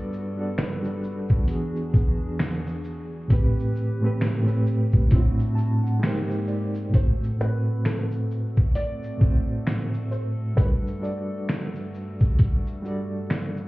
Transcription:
Already playing: analog synth pad G2 G3 B3 F#4 A4, reed electric piano G3 D4 F#4 A4 B4, felt piano D5
0.13 shaker
0.36 reed electric piano G3 D4 F#4
0.40 reed electric piano A4 D5
0.58 felt piano B4, finger snap, snare, closed hi-hat, shaker
0.82 reed electric piano G3 D4 F#4 A4, shaker
0.87 reed electric piano D5
1.04 shaker
1.29 kick, shaker
1.45 analog synth pad E2 E3 D4 G#4, reed electric piano E3 B3 D4 F#4, closed hi-hat, shaker
1.50 reed electric piano G#4
1.76 shaker
1.94 kick, shaker
2.39 finger snap, snare, closed hi-hat, shaker
2.67 shaker
2.84 shaker
3.28 reed electric piano A2 A3 C4, analog synth pad A2 C4 G4 B4, kick, closed hi-hat, shaker
3.32 reed electric piano G4 B4
3.59 shaker
3.76 shaker
4.01 reed electric piano A2 A3 C4 G4
4.06 reed electric piano B4
4.21 finger snap, snare, closed hi-hat, shaker
4.43 reed electric piano A2 A3 C4
4.47 reed electric piano G4 B4, shaker
4.67 shaker
4.92 kick, shaker
5.08 reed electric piano A2 A3 D4 E4 F4, analog synth pad A3 D4, kick, closed hi-hat, shaker
5.12 analog synth pad A2 F#4, reed electric piano C4
5.19 reed electric piano F#4
5.39 shaker
5.55 reed electric piano A5, shaker
5.83 reed electric piano F#5, shaker
5.99 analog synth pad G#2 A#3, reed electric piano G#3 D#4 G4 A#4 G5, finger snap
6.04 reed electric piano C5, snare, closed hi-hat, shaker
6.30 shaker
6.48 reed electric piano D5, shaker
6.75 shaker
6.90 reed electric piano A2 A3 C4
6.94 analog synth pad A2 A3 C4 F#4 A4, reed electric piano F#4 C5, felt piano C5, kick, closed hi-hat, shaker
7.23 shaker
7.36 reed electric piano A2 A3 C4 F#4, shaker
7.41 felt piano B4, reed electric piano B4
7.85 felt piano A4, finger snap, snare, closed hi-hat, shaker
8.11 shaker
8.31 shaker
8.57 kick, shaker
8.75 felt piano D5, closed hi-hat, shaker
9.03 shaker
9.18 reed electric piano A2 A3 C4, kick, shaker
9.22 reed electric piano F#4 C5
9.67 finger snap, snare, closed hi-hat, shaker
9.94 shaker
10.11 felt piano C5, shaker
10.54 analog synth pad G2 G3, reed electric piano G3 D4 F#4 A4, felt piano B4, kick, closed hi-hat, shaker
10.60 reed electric piano B4
10.87 shaker
10.99 reed electric piano G3 D4 F#4
11.03 reed electric piano A4 D5, felt piano D5, shaker
11.49 finger snap, snare, closed hi-hat, shaker
11.75 shaker
11.94 shaker
12.20 kick, shaker
12.39 kick, closed hi-hat, shaker
12.67 shaker
12.82 reed electric piano G3 D4 F#4 A4, shaker
12.88 reed electric piano D5
13.30 finger snap, snare, closed hi-hat, shaker
13.57 shaker

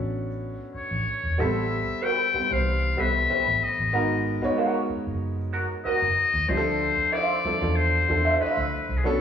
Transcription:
Already playing: fingered electric bass A1, upright piano F#3 B3 C#4 D4 F#4 A4
0.74 muted trumpet C#5, muted fingered electric bass stroke
0.91 fingered electric bass A1
1.23 fingered electric bass E1
1.38 fingered electric bass A1, upright piano G3 B3 C4 E4 A4, muted trumpet E5
1.88 muted fingered electric bass stroke
2.02 clean electric guitar C4 G4 B4, muted trumpet G5
2.34 upright piano G3 B3 C4 E4 B4, muted fingered electric bass stroke
2.50 fingered electric bass C2, upright piano E3 G3 C4 B4 C5, muted trumpet F5
2.97 fingered electric bass C2, upright piano G3 B3 C4 E4 A4, clean electric guitar C4 G4 B4, muted trumpet E5
3.06 upright piano B4
3.30 clean electric guitar C4 G4 B4
3.47 fingered electric bass A1
3.63 muted trumpet D#5
3.79 fingered electric bass A1
3.93 fingered electric bass G#1, upright piano G#3 B3 D#4 F#4 A#4
4.42 upright piano G#3 B3 D#4 F#4 C#5, muted fingered electric bass stroke
4.57 clean electric guitar B3 F#4 A#4
4.90 muted fingered electric bass stroke
5.07 fingered electric bass F#1
5.53 clean electric guitar B3 F#4 A#4
5.85 clean electric guitar B3 F#4 A#4, muted trumpet D#5, muted fingered electric bass stroke
6.02 fingered electric bass F#1
6.34 fingered electric bass D#2
6.48 fingered electric bass D2, upright piano F3 C4 D4 E4 G4, muted trumpet C5
6.57 upright piano A4
6.98 muted fingered electric bass stroke
7.12 clean electric guitar F4 C5 E5, muted trumpet D5
7.44 upright piano F3 C4 D4 E4 A4, muted fingered electric bass stroke
7.61 fingered electric bass E2, upright piano C4 D4 E4 F4 A4
7.76 muted trumpet C5
8.08 fingered electric bass E2, upright piano C4 D4 E4 F4 A4
8.25 clean electric guitar F4 C5 E5
8.40 clean electric guitar F4 C5 E5, muted trumpet B4, muted fingered electric bass stroke
8.57 fingered electric bass D2
8.89 fingered electric bass C2
8.97 muted trumpet G#4
9.04 fingered electric bass B1, upright piano F#3 B3 C#4 D4 A4, muted trumpet A4

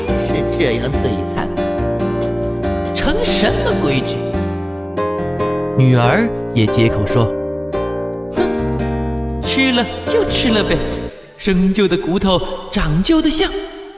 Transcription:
0.08 upright bass A#1, nylon-string guitar A#2 G3 D4 F4, kick, cross-stick, closed hi-hat
0.28 nylon-string guitar G3 D4 F4, closed hi-hat
0.51 closed hi-hat
0.72 kick, cross-stick, closed hi-hat
0.93 upright bass F2, nylon-string guitar F3 G3 D4 F4, kick, closed hi-hat
1.15 closed hi-hat
1.36 cross-stick, closed hi-hat
1.57 nylon-string guitar G3 D4 F4, kick, closed hi-hat
1.78 upright bass A#1, nylon-string guitar A#2, kick, closed hi-hat
1.99 nylon-string guitar G3 D4 F4, closed hi-hat
2.21 cross-stick, closed hi-hat
2.42 kick, closed hi-hat
2.63 upright bass F2, nylon-string guitar F3 G3 D4 F4, kick, closed hi-hat
2.85 cross-stick, closed hi-hat
3.06 closed hi-hat
3.27 nylon-string guitar G3 D4 F4, kick, closed hi-hat
3.48 upright bass A#1, nylon-string guitar A#2
3.69 nylon-string guitar G3 D4 F4
4.33 upright bass F2, nylon-string guitar F3 G3 D4 F4
4.97 nylon-string guitar D#4 G#4 C5
5.18 upright bass F1, nylon-string guitar F3
5.39 nylon-string guitar D#4 G#4 C5
6.03 upright bass A#1, nylon-string guitar A#3 D4 G#4 C5
6.67 nylon-string guitar D4 G4 C5
6.88 upright bass D#2, nylon-string guitar D#3
7.09 nylon-string guitar D4 G4 C5
7.73 upright bass A#1, nylon-string guitar A#2 D4 G4 C5
8.36 nylon-string guitar A#3 D#4 G4
8.58 upright bass C2, nylon-string guitar C3
8.79 nylon-string guitar A#3 D#4 G4
9.43 upright bass F2, nylon-string guitar F3 D#4 A4 C5
10.06 nylon-string guitar D4 A4 C5
10.27 upright bass A#1, nylon-string guitar A#3, kick, cross-stick, closed hi-hat
10.49 nylon-string guitar D4 A4 C5, closed hi-hat
10.70 closed hi-hat
10.91 kick, cross-stick, closed hi-hat

